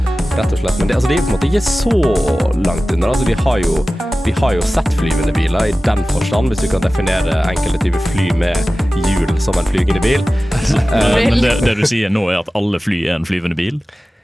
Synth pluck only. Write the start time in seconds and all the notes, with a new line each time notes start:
0.06 F#4 F#5
0.19 C#3 C#4
0.31 C#4 C#5
0.43 F#3 F#4
0.68 G#3 G#4
0.92 C#3 C#4
1.05 F#4 F#5
1.17 C#4 C#5
1.29 C#4 C#5
1.42 F#4 F#5
1.66 C#4 C#5
2.03 F#4 F#5
2.15 C#3 C#4
2.28 C#4 C#5
2.40 F#3 F#4
2.64 G#3 G#4
2.89 C#3 C#4
3.01 F#4 F#5
3.14 C#4 C#5
3.26 C#4 C#5
3.38 F#4 F#5
3.63 F#3 F#4
4.00 A#3 A#4
4.12 C#4 C#5
4.37 G3 G4
4.61 A3 A4
4.86 D3 D4
4.98 G4 G5
5.10 D4 D5
5.23 D4 D5
5.35 G4 G5
5.59 D4 D5
5.96 G4 G5
6.09 D3 D4
6.21 D4 D5
6.33 G3 G4
6.58 A3 A4
6.82 D3 D4
6.95 G4 G5
7.07 D4 D5
7.19 D4 D5
7.32 G4 G5
7.56 D4 D5
7.93 G4 G5
8.05 D3 D4
8.18 D4 D5
8.30 G3 G4
8.55 A3 A4
8.79 D3 D4
8.91 G4 G5
9.04 D4 D5
9.16 D4 D5
9.28 G4 G5
9.53 D4 D5
9.90 G4 G5
10.02 D3 D4
10.15 D4 D5
10.27 G3 G4
10.51 A3 A4
10.76 D3 D4
10.88 G4 G5
11.01 D4 D5
11.13 D4 D5
11.25 G4 G5
11.50 D4 D5